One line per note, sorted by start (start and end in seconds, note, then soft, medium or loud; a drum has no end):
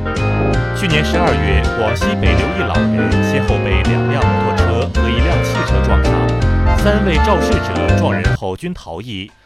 0.00 0.16 F1 medium
0.05 0.16 G3 medium
0.05 0.16 C4 medium
0.05 0.15 D#4 medium
0.05 0.16 A#4 medium
0.15 0.52 G#1 medium
0.15 0.40 F2 medium
0.15 0.41 D#3 medium
0.15 0.51 F3 medium
0.15 0.41 G#3 medium
0.15 0.42 C4 medium
0.15 0.51 C4 medium
0.15 0.51 D#4 medium
0.15 0.51 G#4 loud
0.15 kick soft
0.15 hi-hat pedal soft
0.15 ride medium
0.39 0.52 F3 medium
0.39 0.52 G#3 medium
0.39 0.52 C4 medium
0.39 0.52 D4 medium
0.39 0.52 G4 medium
0.51 0.89 A#1 medium
0.51 0.77 A#2 soft
0.51 0.88 F3 medium
0.51 0.78 G#3 soft
0.51 0.87 C4 medium
0.51 0.78 D4 soft
0.51 0.87 D4 medium
0.51 0.87 G4 medium
0.51 0.78 G4 medium
0.51 kick soft
0.51 ride medium
0.89 1.26 D2 medium
0.89 1.14 A#2 medium
0.89 1.12 F3 medium
0.89 1.14 G#3 medium
0.89 1.12 C4 medium
0.89 1.12 D4 medium
0.89 1.15 D4 medium
0.89 1.12 G4 medium
0.89 1.15 G4 medium
0.89 kick soft
0.89 hi-hat pedal medium
0.89 ride medium
1.12 1.25 F3 medium
1.12 1.60 G3 medium
1.12 1.25 A#3 medium
1.12 1.25 C4 medium
1.12 1.60 C4 medium
1.12 1.25 D#4 medium
1.12 1.60 F4 medium
1.12 1.60 A4 medium
1.12 1.25 A4 medium
1.12 ride soft
1.25 1.63 D#2 medium
1.25 1.51 D#3 soft
1.25 1.52 G3 soft
1.25 1.52 C4 medium
1.25 1.52 F4 soft
1.25 kick soft
1.25 snare soft
1.25 ride medium
1.51 kick medium
1.63 1.99 F2 medium
1.63 1.88 D#3 medium
1.63 1.87 G3 medium
1.63 1.88 G3 medium
1.63 1.87 C4 medium
1.63 1.89 C4 medium
1.63 1.87 F4 medium
1.63 1.89 F4 medium
1.63 1.87 A#4 medium
1.63 kick soft
1.63 hi-hat pedal soft
1.63 ride medium
1.88 1.94 A#3 medium
1.88 1.94 D#4 medium
1.88 1.94 G4 medium
1.88 1.94 D5 loud
2.00 2.35 G2 medium
2.00 2.25 D#3 soft
2.00 2.26 G3 soft
2.00 2.11 A#3 medium
2.00 2.26 C4 medium
2.00 2.12 F4 medium
2.00 2.27 F4 medium
2.00 2.12 G4 medium
2.00 2.12 C5 loud
2.00 kick soft
2.00 ride medium
2.24 2.36 F3 medium
2.24 2.36 A#3 medium
2.24 2.36 C4 medium
2.24 2.59 C4 medium
2.24 2.36 D#4 medium
2.24 2.58 G4 medium
2.24 2.36 G4 medium
2.24 2.58 A#4 medium
2.24 2.59 D5 loud
2.24 kick medium
2.24 crash medium
2.36 2.72 F2 medium
2.36 2.61 D#3 medium
2.36 2.62 G3 medium
2.36 2.62 C4 medium
2.36 2.62 F4 medium
2.36 hi-hat pedal medium
2.59 2.66 G3 medium
2.59 2.66 C4 medium
2.59 2.66 F4 medium
2.59 2.66 A#4 medium
2.72 2.98 A2 soft
2.72 3.10 A2 medium
2.72 2.99 G3 soft
2.72 2.84 A3 medium
2.72 2.99 C4 soft
2.72 2.85 D#4 medium
2.72 3.00 D#4 soft
2.72 2.85 G4 medium
2.72 2.84 C5 loud
2.72 kick soft
2.72 ride medium
2.96 3.09 G3 medium
2.96 3.09 A3 medium
2.96 3.09 B3 medium
2.96 3.09 C4 medium
2.96 3.10 C4 medium
2.96 3.09 D#4 medium
2.96 3.10 D#4 medium
2.96 3.10 G4 medium
2.96 3.10 B4 medium
3.10 3.46 G2 medium
3.10 3.35 A2 medium
3.10 3.35 G3 medium
3.10 3.45 G3 medium
3.10 3.45 C4 medium
3.10 3.36 C4 medium
3.10 3.45 D#4 medium
3.10 3.36 D#4 medium
3.10 3.45 A4 medium
3.10 kick soft
3.10 hi-hat pedal soft
3.10 ride medium
3.47 3.72 G#2 soft
3.47 3.83 G#2 medium
3.47 3.70 F#3 medium
3.47 3.73 F#3 soft
3.47 3.73 A#3 medium
3.47 3.70 C4 medium
3.47 3.73 C4 soft
3.47 3.70 D#4 medium
3.47 3.70 G#4 medium
3.47 kick soft
3.47 ride medium
3.71 3.83 F#3 medium
3.71 3.83 C4 medium
3.71 3.83 D#4 medium
3.71 3.83 G#4 medium
3.71 kick medium
3.84 4.09 G#2 medium
3.84 4.20 A#2 medium
3.84 4.07 D#3 medium
3.84 4.10 F#3 medium
3.84 4.06 A#3 medium
3.84 4.10 A#3 medium
3.84 4.07 C4 medium
3.84 4.10 C4 medium
3.84 4.06 F#4 medium
3.84 hi-hat pedal medium
3.84 ride medium
4.07 4.14 D#3 medium
4.07 4.14 A#3 medium
4.07 4.14 C4 medium
4.07 4.13 F#4 medium
4.20 4.46 G2 soft
4.20 4.57 G2 medium
4.20 4.55 F3 medium
4.20 4.47 F3 soft
4.20 4.55 A#3 medium
4.20 4.47 A#3 soft
4.20 4.55 D4 medium
4.20 4.54 A4 loud
4.20 4.77 A4 medium
4.20 4.77 C5 medium
4.20 4.76 F5 medium
4.20 4.77 A5 medium
4.20 kick soft
4.20 ride medium
4.24 4.47 C4 medium
4.57 4.94 F2 medium
4.57 4.83 G2 medium
4.57 4.68 F3 medium
4.57 4.79 F3 medium
4.57 4.84 F3 medium
4.57 4.68 A3 medium
4.57 4.79 A#3 medium
4.57 4.84 A#3 medium
4.57 4.79 C4 medium
4.57 4.84 C4 medium
4.57 4.69 D4 medium
4.57 4.80 D4 medium
4.57 4.79 A4 medium
4.57 4.68 A#4 medium
4.57 kick soft
4.57 hi-hat pedal soft
4.57 ride medium
4.82 ride soft
4.94 5.16 D2 medium
4.94 5.19 G2 soft
4.94 5.20 F3 medium
4.94 5.17 A#3 medium
4.94 5.20 A#3 medium
4.94 5.16 F4 medium
4.94 5.16 A4 medium
4.94 5.17 C5 medium
4.94 kick soft
4.94 ride medium
4.98 5.21 C4 medium
5.17 5.55 A#3 medium
5.17 5.54 F4 medium
5.17 5.54 A4 medium
5.17 5.54 D5 loud
5.17 muted upright bass stroke soft
5.17 kick medium
5.17 crash medium
5.29 5.66 A#1 medium
5.29 5.56 G2 medium
5.29 5.56 F3 medium
5.29 5.56 A#3 medium
5.29 5.57 C4 medium
5.29 hi-hat pedal medium
5.54 5.67 F3 medium
5.54 5.67 A3 medium
5.54 5.66 D4 medium
5.54 5.67 A#4 medium
5.54 5.63 C5 medium
5.54 5.64 D5 medium
5.54 5.64 D#5 medium
5.54 5.64 A#5 loud
5.54 ride soft
5.66 6.04 C2 medium
5.66 5.93 C3 soft
5.66 5.93 D#3 soft
5.66 5.91 A#3 medium
5.66 5.93 A#3 medium
5.66 5.88 D#4 medium
5.66 5.91 G4 medium
5.66 5.91 C5 medium
5.66 kick soft
5.66 ride medium
5.71 5.94 D4 soft
5.90 6.03 G3 medium
5.90 6.02 D4 medium
5.90 6.02 D#4 medium
5.90 6.03 A#4 medium
5.90 kick medium
6.03 6.40 A#1 medium
6.03 6.29 C3 medium
6.03 6.25 D#3 medium
6.03 6.30 D#3 medium
6.03 6.38 G3 medium
6.03 6.25 A#3 medium
6.03 6.30 A#3 medium
6.03 6.26 C4 medium
6.03 6.38 D4 medium
6.03 6.26 D4 medium
6.03 6.30 D4 medium
6.03 6.38 D#4 medium
6.03 6.26 G4 medium
6.03 6.38 A4 medium
6.03 hi-hat pedal medium
6.03 ride medium
6.29 ride soft
6.39 6.77 F1 medium
6.39 6.66 F2 soft
6.39 6.66 D#3 medium
6.39 6.74 F3 medium
6.39 6.67 A3 soft
6.39 6.74 C4 medium
6.39 6.75 D#4 medium
6.39 6.74 G4 medium
6.39 kick soft
6.39 ride medium
6.44 6.67 C4 medium
6.65 6.74 C5 medium
6.65 6.74 D#5 medium
6.65 6.74 F5 medium
6.65 6.74 A5 medium
6.65 kick medium
6.75 7.14 C2 medium
6.75 7.02 F2 medium
6.75 7.03 D#3 medium
6.75 7.11 F3 medium
6.75 7.03 A3 medium
6.75 7.11 C4 medium
6.75 7.03 C4 medium
6.75 7.11 D#4 medium
6.75 7.11 G4 medium
6.75 hi-hat pedal medium
6.75 ride medium
7.13 7.51 D2 medium
7.13 7.39 A#2 soft
7.13 7.49 F3 medium
7.13 7.40 F3 soft
7.13 7.40 A3 soft
7.13 7.51 A#3 medium
7.13 7.50 D4 medium
7.13 7.41 D4 soft
7.13 7.50 A4 loud
7.13 7.70 A4 medium
7.13 7.70 D5 medium
7.13 7.70 F5 medium
7.13 7.70 A5 medium
7.13 kick soft
7.13 ride medium
7.37 7.49 F3 medium
7.37 7.49 A#3 medium
7.37 7.49 C4 medium
7.37 7.50 D4 medium
7.37 7.50 A4 medium
7.50 7.87 F2 medium
7.50 7.76 A#2 medium
7.50 7.74 F3 medium
7.50 7.76 F3 medium
7.50 7.74 A3 medium
7.50 7.76 A3 medium
7.50 7.75 D4 medium
7.50 7.77 D4 medium
7.50 7.74 A#4 medium
7.50 kick soft
7.50 hi-hat pedal medium
7.50 ride medium
7.74 7.86 F3 medium
7.74 7.88 A#3 medium
7.74 7.86 B3 medium
7.74 7.87 D4 medium
7.74 7.87 D#4 medium
7.74 7.87 F4 medium
7.74 7.87 G4 medium
7.74 7.88 A4 medium
7.74 7.89 D5 loud
7.74 ride soft
7.88 8.13 G2 soft
7.88 8.24 G2 medium
7.88 8.14 F3 soft
7.88 7.99 A3 medium
7.88 8.14 B3 medium
7.88 7.99 D4 medium
7.88 8.15 D#4 soft
7.88 7.99 F4 medium
7.88 7.99 C5 medium
7.88 kick soft
7.88 ride medium
8.11 8.17 G3 medium
8.11 8.17 D4 medium
8.11 8.17 F4 medium
8.11 8.17 B4 medium
8.24 8.36 G2 medium
8.24 8.36 B2 medium
8.24 8.35 F3 medium
8.24 8.36 F3 medium
8.24 8.35 B3 medium
8.24 8.36 B3 medium
8.24 8.36 D4 medium
8.24 8.36 D#4 medium
8.24 8.35 G4 medium
8.24 kick soft
8.24 hi-hat pedal medium
8.24 ride medium